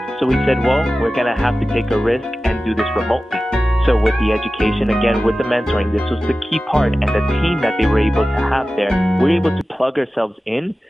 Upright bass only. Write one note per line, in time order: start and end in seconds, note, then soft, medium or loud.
0.29 0.99 C#2 medium
1.36 2.06 G#1 medium
2.45 3.15 D#2 loud
3.52 4.22 A#1 medium
4.60 5.30 G#1 medium
5.66 6.36 D#2 medium
6.74 7.44 C#2 loud
7.81 8.51 C#2 medium
8.90 9.60 F#2 medium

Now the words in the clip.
So we said, well, we're going to have to take a risk and do this remotely. So with the education, again, with the mentoring, this was the key part and the team that they were able to have there. We were able to plug ourselves in.